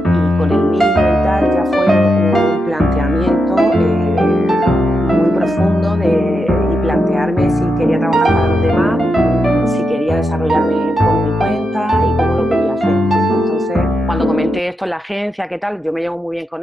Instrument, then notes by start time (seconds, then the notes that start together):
grand piano
0.05 F2
0.50 A3 D4 F4 G4
0.80 F5
0.95 D2 D#5
1.41 C4 D4 D#4 F#4
1.73 D5
1.87 G2 D#5
2.32 A#3 F4 G4 F5
2.80 C2
3.27 A#3 C4 D4 E4
3.57 E4 E5
3.72 F2 A3 F4 F5
4.17 F3 G3 A3 D4 G4 G5
4.49 A4 A5
4.62 F4 F5
4.66 C2 C3
5.09 F3 G3 A3 D4 E4 E5
5.42 D#4 D#5
5.57 F2
6.04 F3 G3 A3 D#4
6.48 C2 C3
6.92 F3 G3 A3 D#4
7.37 A#1 D3
7.82 E3 A3 A#3 C4 D4
8.13 A#4 A#5
8.25 F1 A2 G4 G5
8.69 E3 A3 A#3 C4 D4 F4 F5
8.99 F4 F5
9.14 B1 B2 E5
9.19 E4
9.44 D5
9.49 D4
9.61 A3 B3 D4
10.08 E2
10.50 A#5
10.54 G#3 C4 D4 E4 A#4
10.96 A1 A5
11.02 A4
11.40 G5
11.45 A3 C4 G4
11.89 E1 A4 A5
12.19 G4 G5
12.37 A3 C4 G4
12.51 E4 E5
12.81 G2 F4 F5
13.11 A5
13.15 A4
13.29 A3 A#3 F4 G4
13.75 C2
14.20 A3 A#3 C4 D4 E4